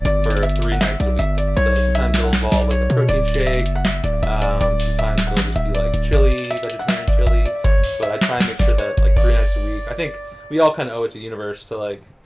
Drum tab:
CC |------------------------------------------------|------------------------------------------------|------------------------------------------------|------------------------------------------------|
HH |x-----x-x-x-x-x-x-x-----x-----x-----x-----x-----|x-----o-----x-----x-----x--x--x--x--x-----x-----|x-----x-x-x-x-x-x-x-----x-----x-----x-----x-----|x-----o-----x-----x-----x-----x-----x-----x-----|
CP |------------------------x-----------------------|------------------x-----x-----------------------|------------------------x-----------------------|------------------x-----x-----------------------|
SD |------------------------o-----------------------|------------------o-----o-----o-----------------|------------------------o-----------------------|------------------o-----o-----------------------|
BD |------------------------------------------------|------------------------------------------------|------------------------------------------------|------------------------------------------------|

CC |------------------------------------------------|------------------------------------------------|x-----------------------------------------------|------------------------------------------------|
HH |x-----x-x-x-x-x-x-x-----x-----x-----x-----x-----|x-----o-----x-----x-----x--x--x--x--x-----x-----|------------------------------------------------|------------------------------------------------|
CP |------------------------x-----------------------|------------------x-----x-----------------------|------------------------------------------------|------------------------------------------------|
SD |------------------------o-----------------------|------------------o-----o-----o-----------------|------------------------------------------------|------------------------------------------------|
BD |o-----------------------------o-----o-----------|o-----------------------------o-----------o-----|o-----------------------------------------------|------------------------------------------------|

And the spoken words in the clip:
for three nights a week. So sometimes it'll involve like a protein shake. Um, sometimes it'll just be like chili, vegetarian chili. But I try and make sure that like three nights a week. I think we all kind of owe it to the universe to like